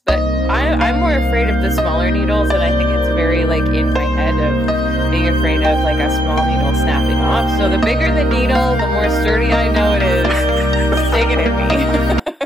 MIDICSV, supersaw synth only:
0, 0, Header, 1, 2, 480
1, 0, Start_track
1, 0, Key_signature, -3, "minor"
1, 0, Tempo, 483871
1, 84, Time_signature, 4, 2, 24, 8
1, 12098, End_track
2, 0, Start_track
2, 0, Title_t, "Supersaw synth"
2, 0, Program_c, 0, 81
2, 84, Note_on_c, 0, 63, 67
2, 84, Note_on_c, 0, 72, 80
2, 85, Note_on_c, 0, 58, 73
2, 3897, Note_off_c, 0, 63, 0
2, 3897, Note_off_c, 0, 72, 0
2, 3898, Note_off_c, 0, 58, 0
2, 3925, Note_on_c, 0, 58, 74
2, 3925, Note_on_c, 0, 63, 69
2, 3925, Note_on_c, 0, 72, 85
2, 7738, Note_off_c, 0, 58, 0
2, 7738, Note_off_c, 0, 63, 0
2, 7738, Note_off_c, 0, 72, 0
2, 7764, Note_on_c, 0, 55, 77
2, 7764, Note_on_c, 0, 70, 82
2, 7765, Note_on_c, 0, 63, 70
2, 11577, Note_off_c, 0, 55, 0
2, 11577, Note_off_c, 0, 70, 0
2, 11578, Note_off_c, 0, 63, 0
2, 11605, Note_on_c, 0, 55, 74
2, 11605, Note_on_c, 0, 63, 70
2, 11605, Note_on_c, 0, 70, 83
2, 12098, Note_off_c, 0, 55, 0
2, 12098, Note_off_c, 0, 63, 0
2, 12098, Note_off_c, 0, 70, 0
2, 12098, End_track
0, 0, End_of_file